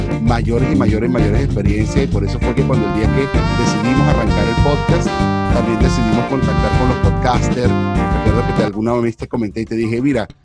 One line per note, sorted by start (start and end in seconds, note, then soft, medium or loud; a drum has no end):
0.00 0.12 F3 medium
0.00 0.14 G3 medium
0.00 0.12 A#3 medium
0.00 0.15 C4 medium
0.00 0.11 D4 medium
0.00 0.15 F4 medium
0.11 0.34 D3 medium
0.11 0.31 A#3 soft
0.11 0.30 D4 medium
0.11 closed hi-hat medium
0.11 high conga medium
0.26 0.63 G1 medium
0.26 closed hi-hat medium
0.26 high conga medium
0.26 claves medium
0.26 shekere medium
0.42 high conga medium
0.57 0.80 D3 medium
0.57 0.77 F3 medium
0.57 0.82 G3 medium
0.57 0.77 A#3 medium
0.57 0.82 C4 medium
0.57 0.77 D4 medium
0.57 0.83 D4 medium
0.57 closed hi-hat medium
0.57 low conga medium
0.57 shekere soft
0.73 0.97 G2 medium
0.73 closed hi-hat soft
0.88 muted clean electric guitar stroke medium
0.88 kick medium
0.88 closed hi-hat medium
0.88 high conga soft
0.88 low conga medium
0.88 claves medium
0.88 shekere medium
1.03 1.15 F3 medium
1.03 1.68 G3 medium
1.03 1.68 C4 medium
1.03 1.69 F4 medium
1.18 1.56 G1 medium
1.18 1.41 D3 medium
1.18 1.38 F3 medium
1.18 1.38 A#3 medium
1.18 1.38 D4 medium
1.18 snare soft
1.18 closed hi-hat soft
1.18 high conga medium
1.18 shekere soft
1.35 kick medium
1.35 snare soft
1.35 closed hi-hat soft
1.35 claves medium
1.49 1.61 C3 medium
1.49 closed hi-hat medium
1.49 high conga soft
1.49 low conga medium
1.49 shekere medium
1.65 1.90 G1 medium
1.65 1.88 D3 medium
1.65 kick medium
1.65 snare soft
1.65 high conga medium
1.80 1.99 F3 medium
1.80 2.00 D4 medium
1.80 muted clean electric guitar stroke medium
1.80 open hi-hat medium
1.80 high conga medium
1.80 low conga medium
1.80 claves medium
1.80 shekere soft
1.96 2.19 F3 medium
1.96 kick medium
1.96 snare medium
1.96 closed hi-hat medium
2.11 2.36 G1 medium
2.11 closed hi-hat medium
2.11 high conga soft
2.11 shekere medium
2.27 2.42 A#3 soft
2.27 2.42 D4 soft
2.41 2.58 F3 medium
2.41 2.58 A#3 medium
2.41 2.57 D4 medium
2.41 kick medium
2.41 snare soft
2.41 closed hi-hat medium
2.41 claves medium
2.41 shekere soft
2.57 2.82 D2 medium
2.57 2.81 D3 medium
2.57 2.77 A#3 soft
2.57 2.76 D4 soft
2.57 snare soft
2.57 closed hi-hat medium
2.57 high conga medium
2.72 3.07 F3 medium
2.72 2.89 G3 medium
2.72 2.90 C4 medium
2.72 2.90 F4 medium
2.72 3.07 F4 medium
2.72 closed hi-hat medium
2.72 high conga medium
2.72 claves medium
2.72 shekere medium
2.89 muted fingered electric bass stroke soft
2.89 high conga medium
3.03 3.16 D2 loud
3.03 3.26 D3 medium
3.03 3.23 F3 medium
3.03 3.21 G3 medium
3.03 3.35 G3 medium
3.03 3.21 C4 medium
3.03 3.23 D4 medium
3.03 3.22 D4 medium
3.03 3.35 G4 medium
3.03 muted clean electric guitar stroke medium
3.03 kick medium
3.03 closed hi-hat medium
3.03 low conga medium
3.03 shekere soft
3.20 closed hi-hat medium
3.34 3.59 G1 medium
3.34 3.57 E3 loud
3.34 3.53 F3 medium
3.34 3.77 F3 medium
3.34 3.75 G3 medium
3.34 3.54 A#3 medium
3.34 3.76 C4 medium
3.34 3.54 D4 medium
3.34 3.79 A#4 loud
3.34 kick medium
3.34 closed hi-hat medium
3.34 high conga soft
3.34 low conga medium
3.34 claves medium
3.34 shekere medium
3.38 3.80 A#3 loud
3.51 closed hi-hat soft
3.51 shekere soft
3.64 3.88 D3 medium
3.64 3.81 F3 medium
3.64 3.81 A#3 medium
3.64 3.81 D4 medium
3.64 snare medium
3.64 closed hi-hat soft
3.64 high conga medium
3.64 shekere medium
3.80 4.00 A#3 soft
3.80 4.25 C4 loud
3.80 3.99 D4 soft
3.80 4.25 C5 loud
3.80 snare soft
3.80 closed hi-hat soft
3.80 claves medium
3.80 shekere soft
3.95 4.21 D2 medium
3.95 4.18 F3 medium
3.95 closed hi-hat medium
3.95 high conga soft
3.95 shekere medium
4.12 4.52 G3 medium
4.12 4.53 C4 medium
4.12 4.53 F4 medium
4.12 kick medium
4.12 snare soft
4.12 closed hi-hat soft
4.12 shekere soft
4.26 4.39 F1 medium
4.26 4.49 F3 medium
4.26 4.45 F3 medium
4.26 4.46 A#3 medium
4.26 5.01 A#3 medium
4.26 4.46 D4 medium
4.26 5.01 A#4 loud
4.26 kick medium
4.26 closed hi-hat medium
4.26 claves medium
4.26 shekere medium
4.42 closed hi-hat soft
4.42 high conga medium
4.42 low conga medium
4.42 shekere soft
4.57 4.82 G1 medium
4.57 4.80 E3 medium
4.57 kick medium
4.57 closed hi-hat medium
4.57 high conga soft
4.57 low conga medium
4.57 shekere medium
4.73 snare soft
4.73 closed hi-hat soft
4.73 shekere soft
4.87 5.01 G1 loud
4.87 5.11 D3 medium
4.87 5.07 F3 medium
4.87 5.20 G3 medium
4.87 5.07 A#3 medium
4.87 5.21 C4 medium
4.87 5.08 D4 medium
4.87 5.21 F4 medium
4.87 snare medium
4.87 closed hi-hat soft
4.87 high conga loud
4.87 claves medium
4.87 shekere medium
5.04 5.54 G3 medium
5.04 5.55 G4 loud
5.04 snare medium
5.04 closed hi-hat soft
5.04 shekere soft
5.19 5.68 G2 medium
5.19 5.42 G3 medium
5.19 closed hi-hat medium
5.19 high conga medium
5.19 claves medium
5.19 shekere medium
5.37 shekere soft
5.50 5.73 F3 medium
5.50 5.66 F3 medium
5.50 5.82 F3 medium
5.50 5.91 G3 medium
5.50 5.66 A#3 medium
5.50 5.91 C4 medium
5.50 5.65 D4 medium
5.50 5.92 F4 medium
5.50 kick medium
5.50 open hi-hat medium
5.50 shekere medium
5.54 5.82 F4 medium
5.65 5.84 A#3 soft
5.65 5.84 D4 soft
5.65 closed hi-hat soft
5.65 shekere soft
5.80 6.05 G1 medium
5.80 6.03 F3 loud
5.80 6.25 F3 medium
5.80 6.25 F4 loud
5.80 kick medium
5.80 snare soft
5.80 closed hi-hat medium
5.80 high conga soft
5.80 low conga medium
5.80 claves medium
5.80 shekere medium
5.96 closed hi-hat soft
5.96 shekere soft
6.12 6.30 F3 medium
6.12 6.31 A#3 medium
6.12 6.31 D4 medium
6.12 snare medium
6.12 closed hi-hat medium
6.12 high conga loud
6.12 shekere medium
6.27 6.60 G3 medium
6.27 7.36 G3 medium
6.27 6.60 C4 medium
6.27 6.61 F4 medium
6.27 7.35 G4 loud
6.27 snare soft
6.27 closed hi-hat soft
6.27 claves medium
6.27 shekere soft
6.41 6.66 D2 medium
6.41 6.64 F3 medium
6.41 closed hi-hat medium
6.41 shekere medium
6.58 kick medium
6.58 closed hi-hat soft
6.58 shekere soft
6.72 6.85 F1 loud
6.72 6.95 D3 medium
6.72 6.92 F3 medium
6.72 6.92 A#3 medium
6.72 6.93 D4 medium
6.72 kick medium
6.72 open hi-hat medium
6.72 high conga medium
6.72 claves medium
6.72 shekere medium
6.88 7.29 G3 medium
6.88 7.29 C4 medium
6.88 7.30 G4 medium
6.88 snare soft
6.88 closed hi-hat soft
6.88 high conga medium
6.88 low conga medium
6.88 shekere soft
7.03 7.27 G1 medium
7.03 7.26 E3 medium
7.03 kick medium
7.03 closed hi-hat medium
7.03 high conga soft
7.03 low conga medium
7.03 shekere medium
7.20 shekere soft
7.34 7.47 G1 loud
7.34 7.56 D3 medium
7.34 7.53 F3 medium
7.34 7.54 A#3 medium
7.34 7.54 D4 medium
7.34 snare medium
7.34 closed hi-hat soft
7.34 high conga medium
7.34 claves medium
7.34 shekere medium
7.50 snare medium
7.50 closed hi-hat soft
7.50 shekere soft
7.64 8.13 G2 medium
7.64 7.95 F3 medium
7.64 7.97 G3 medium
7.64 7.88 G3 medium
7.64 7.97 C4 medium
7.64 7.97 F4 medium
7.64 7.95 F4 medium
7.64 closed hi-hat medium
7.64 high conga medium
7.64 claves medium
7.64 shekere medium
7.82 shekere soft
7.95 8.18 F3 medium
7.95 8.11 F3 medium
7.95 8.68 G3 medium
7.95 8.11 A#3 medium
7.95 8.10 D4 medium
7.95 kick medium
7.95 closed hi-hat medium
7.95 shekere medium
7.99 8.68 G4 medium
8.11 8.30 A#3 soft
8.11 8.29 D4 medium
8.11 kick medium
8.11 closed hi-hat soft
8.11 high conga medium
8.11 shekere soft
8.26 8.51 G1 medium
8.26 8.49 E3 medium
8.26 8.68 F3 medium
8.26 8.67 G3 medium
8.26 8.68 C4 medium
8.26 kick loud
8.26 closed hi-hat medium
8.26 high conga soft
8.26 low conga medium
8.26 claves medium
8.26 shekere medium
8.42 closed hi-hat soft
8.42 shekere soft
8.56 8.68 D3 medium
8.56 8.68 F3 soft
8.56 8.68 A#3 medium
8.56 8.68 D4 medium
8.56 snare medium
8.56 closed hi-hat medium
8.56 high conga medium
8.56 shekere medium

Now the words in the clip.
mayores y mayores y mayores experiencias. Y por eso fue que cuando el día que decidimos arrancar el podcast, también decidimos contactar con los podcasters. Recuerdo que te alguna vez te comenté y te dije, mira,